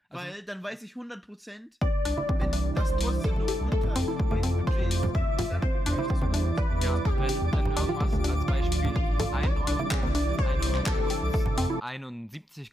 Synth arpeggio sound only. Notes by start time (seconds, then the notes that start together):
1.81 C4
2.05 D4
2.17 E4
2.29 C4
2.41 C4
2.53 D4
2.77 D5
3.48 G4
3.72 A3
3.96 C4
4.08 E4
4.20 A3
4.32 A3
4.43 C4
4.67 C5
5.39 F4
5.62 C4
5.86 D4
5.98 E4
6.10 C4
6.22 C4
6.34 D4
6.58 D5
7.29 G4
7.53 A3
7.76 D4
7.89 F4
8.00 A3
8.13 A3
8.24 D4
8.48 F5
9.20 A4
9.43 C4
9.67 D4
9.79 E4
9.91 C4
10.03 C4
10.15 D4
10.39 D5
11.10 G4
11.34 A3
11.58 C4
11.70 E4